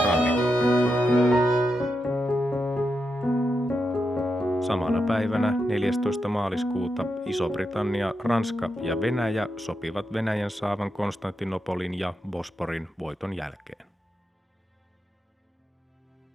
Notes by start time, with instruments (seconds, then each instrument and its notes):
Already playing: bass clarinet E2, woodwind section E3 D#4 G#4, viola D#5, violin G#5
0.13 grand piano B3, violin E5
0.36 bass clarinet B2, woodwind section F#3 B3, viola B4, violin D#5
0.61 grand piano B3
0.86 grand piano F#4
1.08 grand piano B3, viola A#4
1.32 viola B4, grand piano A#5
1.80 grand piano C#4
2.04 bass clarinet C#3, grand piano C#4
2.28 grand piano G#4
2.52 grand piano C#4
2.76 grand piano G#4
3.23 grand piano B3
3.69 bass clarinet F#2, grand piano C#4
3.94 grand piano G#4
4.17 grand piano C#4
4.40 grand piano F#4
4.88 grand piano A#3
5.34 grand piano B3
5.59 grand piano F#4
5.83 grand piano B3
6.05 grand piano G#4
6.53 grand piano B3
7.01 grand piano C#4
7.26 grand piano F#4
7.50 grand piano C#4
7.74 grand piano F#4
8.24 grand piano A#3
8.76 grand piano C#4
8.80 grand piano E4 G#4
8.88 grand piano C#5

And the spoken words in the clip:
rannikolla. Samana päivänä 14. maaliskuuta Iso-Britannia, Ranska ja Venäjä sopivat Venäjän saavan Konstantinopolin ja Bosporin voiton jälkeen.